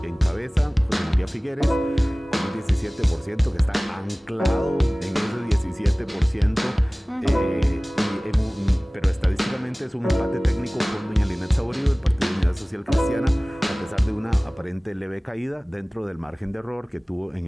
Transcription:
Already playing: F#3 C#4 E4 A#4
0.21 kick, closed hi-hat
0.57 kick, closed hi-hat
0.77 kick
0.92 snare, clap, closed hi-hat
1.13 kick
1.27 closed hi-hat
1.60 C#3 C#4, kick, closed hi-hat
1.67 E4 B4
1.98 kick, closed hi-hat
2.33 snare, clap, closed hi-hat
2.69 kick, open hi-hat
3.04 kick, closed hi-hat
3.39 kick, closed hi-hat
3.59 kick
3.74 snare, clap, closed hi-hat
4.10 closed hi-hat
4.40 F#3 C#4
4.45 E4, kick, closed hi-hat
4.50 A#4
4.80 kick, closed hi-hat
5.01 closed hi-hat
5.16 snare, clap, closed hi-hat
5.51 kick, closed hi-hat
5.86 kick, closed hi-hat
6.08 snare
6.22 kick, closed hi-hat
6.42 kick
6.56 snare, clap, closed hi-hat
6.78 kick
6.92 closed hi-hat
7.25 C#3 C#4, kick, closed hi-hat
7.32 E4 B4
7.63 kick, closed hi-hat
7.84 closed hi-hat
7.98 snare, clap, closed hi-hat
8.33 kick, open hi-hat
8.68 kick, closed hi-hat
9.04 kick, closed hi-hat
9.24 kick
9.39 snare, clap, closed hi-hat
9.74 closed hi-hat
10.04 F#3 C#4
10.10 E4, kick, closed hi-hat
10.14 A#4
10.45 kick, closed hi-hat
10.66 closed hi-hat
10.80 snare, clap, closed hi-hat
11.16 kick, open hi-hat
11.51 kick, closed hi-hat
11.72 snare
11.86 kick, closed hi-hat
12.06 kick
12.21 snare, clap, closed hi-hat
12.43 kick
12.56 closed hi-hat
12.88 C#3 C#4
12.92 E4, kick, closed hi-hat
12.98 B4
13.27 kick, closed hi-hat
13.62 snare, clap, closed hi-hat
13.98 kick, closed hi-hat
14.33 kick, closed hi-hat

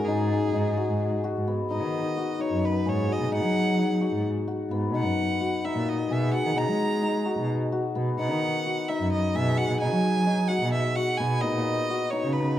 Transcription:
Already playing: C#4 F#4 G#4
0.05 G#2 D#4 G#4
0.54 G#2 D#4
0.77 F#4
0.89 G#2
1.24 F#4
1.36 G#2
1.47 B3
1.70 G#2 D#4 D#5
1.82 D#3
2.17 F#4
2.39 D#4 C#5
2.51 F#2
2.65 B4
2.86 G#2 G#4 C#5
3.08 F#4
3.12 D#5
3.20 B2
3.32 G#2 D#4 F#5
3.43 F#3
3.78 D#4
4.01 F#4
4.13 G#2
4.48 F#4
4.70 G#2 B3
4.93 B2 D#4 F#5
5.05 F#2
5.41 F#4
5.65 D#4 E5
5.75 A#2
5.88 D#5
6.09 B2 G#4 E5
6.33 F#4 F#5
6.45 D#3
6.56 B2 D#4 A#5
6.69 G#3
7.02 D#4
7.25 F#4
7.39 B2
7.72 F#4
7.95 B2 B3
8.19 B2 D#4 F#5
8.31 D#3
8.66 F#4
8.88 D#4 E5
9.00 F#2
9.13 D#5
9.35 B2 G#4 E5
9.58 F#4 F#5
9.69 B2
9.80 B2 D#4 G#5
9.92 F#3
10.27 D#4
10.48 F#4 F#5
10.62 B2
10.73 E5
10.96 F#4 F#5
11.17 B2 B3 G#5
11.41 A#2 D#4 D#5
11.54 A#2
11.90 F#4
12.10 D#4 C#5
12.24 C#3
12.33 B4

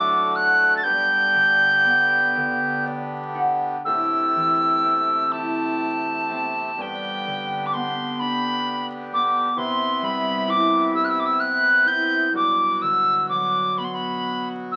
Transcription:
Already playing: A2 D3 F#3 A3 D4 F#4 D6
0.36 F#4 F#6
0.77 A6
0.84 G2 B3 G4 G6
1.34 D3
1.84 B3
2.36 D3
2.86 D5
3.34 D4 F#5
3.85 A2 C3 A3 G4 E6
4.35 E3
4.84 C4
5.32 E4 A5
6.31 C4
6.78 G2 D3 B3 G5
7.26 D3
7.66 D6
7.73 B3 C6
8.20 D4 B5
9.12 B3 D6
9.56 C3 B3 E4 C6
10.02 G3 B5
10.48 E4 D6
10.93 G4 E6
11.05 F#6
11.09 E6
11.20 D6
11.26 E6
11.40 F#6
11.85 E4 G6
12.32 G2 B2 F#3 F#4 D6
12.82 D3 E6
13.29 F#3 D6
13.77 B3 B5
13.84 C6
13.94 B5
14.72 E6

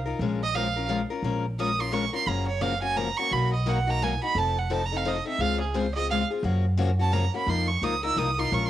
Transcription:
Already playing: C2
0.06 D#4 F4 A#4
0.19 A#1 F3 G#3 C#4 F4 A#4
0.44 D#5
0.55 F3 G#3 C#4 F4 A#4 F5
0.76 C#4 F4 A#4
0.89 F3 G#3 C#4 F4 A#4
1.10 C#4 F4 A#4
1.22 A#1 F3 G#3 C#4 F4 A#4
1.59 F3 G#3 C#4 F4 A#4 D#6
1.79 C#4 F4 A#4 C6
1.92 F3 G#3 C#4 F4 A#4 C#6
2.13 C#4 F4 A#4 C6
2.27 F#1 C#3 F3 A#3 C#4 F#4 A#5
2.48 C#5
2.61 C#3 F3 A#3 C#4 F#4 F5
2.82 A#3 C#4 F#4 G#5
2.97 C#3 F3 A#3 C#4 F#4 A#5
3.17 A#3 C#4 F#4 C#6
3.31 B1 B2 F#3 A#3 D#4 F#4 B5
3.54 D#5
3.66 B2 F#3 A#3 D#4 F#4 F#5
3.87 A#3 D#4 F#4 A#5
4.02 B2 F#3 A#3 D#4 F#4 G#5
4.23 A#3 D#4 F#4 B5
4.35 F1 F3 C4 D#4 A4 A5
4.59 F#5
4.70 F3 C4 D#4 A4 A5
4.86 A#5
4.92 C4 D#4 A4
4.97 F5
5.05 F3 C4 D#4 A4 D#5
5.25 C4 D#4 A4 E5
5.38 C#2 C#3 G#3 C4 F4 G#4 F5
5.61 G#4
5.74 C#3 G#3 C4 F4 G#4 C5
5.95 C4 F4 G#4 D#5
6.10 C#3 G#3 C4 F4 G#4 F5
6.30 C4 F4 G#4
6.43 F#2 C#3 F3 A#3 C#4 F#4
6.78 C#3 F3 A#3 C#4 F#4
6.99 A#3 C#4 F#4 A5
7.12 C#3 F3 A#3 C#4 F#4 A#5
7.34 A#3 C#4 F#4 B5
7.46 F2 F3 A#3 D#4 F4 A#4 C6
7.68 C#6
7.82 C#2 F3 A#3 D#4 F4 A#4 D#6
8.03 D#4 F4 A#4 E6
8.16 C2 F3 A#3 D#4 F4 A#4 D#6
8.38 D#4 F4 A#4 C6
8.51 A#1 F3 G#3 C#4 F4 A#4 C#6
8.66 C6

